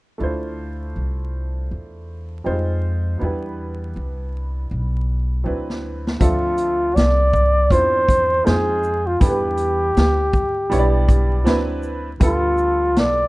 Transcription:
0.18 upright bass D2, upright piano A3 D4 E4
0.22 upright piano F4 C5
0.96 upright bass C2
1.71 upright bass E2
2.44 upright bass F2, upright piano G3 C4 D#4 F4 C5
2.51 upright piano G#3
3.17 upright bass E2, upright piano F#3 B3 D4
3.22 upright piano G3 E4 B4
3.96 upright bass C2
4.71 upright bass B1
5.44 upright bass D2, upright piano F#3 C4 D4 E4 B4
5.70 snare
6.07 snare
6.20 upright bass D2, upright piano F3 C4 D4 A4 E5, flugelhorn F4, kick, closed hi-hat
6.58 closed hi-hat, shaker
6.96 upright bass C2, flugelhorn D5, snare, closed hi-hat
7.33 kick, shaker
7.70 upright bass E2, upright piano C4 D4 E4 F4 C5, flugelhorn C5, kick, closed hi-hat
8.09 kick, closed hi-hat, shaker
8.44 upright bass F2, upright piano G#3 C4 D#4 F4 C5, flugelhorn G#4, snare, closed hi-hat
8.83 shaker
9.07 flugelhorn F4
9.20 upright bass E2, upright piano G3 B3 D4 E4 A4, flugelhorn G4, kick, closed hi-hat
9.29 upright piano B4
9.57 closed hi-hat, shaker
9.97 upright bass D2, snare, closed hi-hat
10.33 kick, shaker
10.70 upright bass B1, upright piano G3 B3 D4 E4 C#5, closed hi-hat
10.79 upright piano D5
11.09 kick, closed hi-hat, shaker
11.44 upright bass D2, upright piano F#3 C4 D4 E4 B4, snare, closed hi-hat
11.83 shaker
12.20 upright bass D2, upright piano G3 B3 D4 F4 A4, flugelhorn F4, kick, closed hi-hat
12.57 shaker
12.96 upright bass B1, flugelhorn D5, snare, closed hi-hat

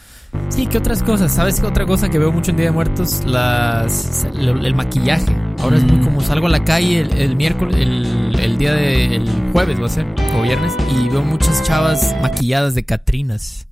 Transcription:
0.34 picked electric bass G1, clean electric guitar E3
0.65 picked electric bass G1, clean electric guitar E3
0.96 picked electric bass B1, clean electric guitar D4
1.26 picked electric bass C2, clean electric guitar E3
1.57 picked electric bass C2, clean electric guitar E3
1.87 picked electric bass C2, clean electric guitar E4
2.18 picked electric bass F#1, clean electric guitar E3
2.49 picked electric bass G1, clean electric guitar E3
2.80 picked electric bass G1, clean electric guitar E3
3.11 picked electric bass G1, clean electric guitar E3
3.42 picked electric bass G1, clean electric guitar D4
3.73 picked electric bass G1, clean electric guitar B3
4.03 picked electric bass E1, clean electric guitar E3
4.35 picked electric bass E1, clean electric guitar E4
4.65 picked electric bass B1, clean electric guitar E3
4.96 picked electric bass B1, clean electric guitar E4
5.27 picked electric bass A1, clean electric guitar E3, kick
5.57 picked electric bass A1, clean electric guitar E3, closed hi-hat
5.88 picked electric bass A1, clean electric guitar C#4, kick
6.19 picked electric bass A1, clean electric guitar A3, closed hi-hat
6.50 picked electric bass A1, clean electric guitar E3, kick
6.81 picked electric bass A1, clean electric guitar C#4, closed hi-hat
7.11 picked electric bass A#1, clean electric guitar E3, kick
7.41 picked electric bass B1, clean electric guitar B3, closed hi-hat
7.73 picked electric bass B1, clean electric guitar B3, kick
8.03 picked electric bass B1, clean electric guitar B3, closed hi-hat
8.34 picked electric bass B1, clean electric guitar D4, kick, snare
8.64 picked electric bass B1, clean electric guitar B3, closed hi-hat
8.95 picked electric bass B1, clean electric guitar B3, kick
9.26 picked electric bass B1, clean electric guitar D4, closed hi-hat
9.56 picked electric bass F#2, clean electric guitar B3, kick, snare
9.86 picked electric bass A1, clean electric guitar D4, closed hi-hat
10.17 picked electric bass G1, clean electric guitar E3 B3 D4 G4, overdriven electric guitar G4, kick, crash
10.33 clean electric guitar B3 D4 G4
10.48 picked electric bass G1, overdriven electric guitar B4, closed hi-hat
10.63 clean electric guitar B3 D4 G4
10.79 picked electric bass D2, clean electric guitar E3 B3 D4 G4, kick, snare, closed hi-hat
11.09 picked electric bass C2, clean electric guitar E3 C4 E4 G4, closed hi-hat
11.26 clean electric guitar C4 E4 G4
11.40 picked electric bass C2, overdriven electric guitar C5, kick, closed hi-hat
11.56 clean electric guitar C4 E4 G4
11.71 picked electric bass C2, clean electric guitar E3 C4 E4 G4, overdriven electric guitar E5, closed hi-hat
11.87 clean electric guitar C4 E4 G4
12.02 picked electric bass C2, clean electric guitar E3 C4 E4 G4, kick, snare, closed hi-hat
12.32 picked electric bass G1, clean electric guitar E3 B3 D4 G4, closed hi-hat

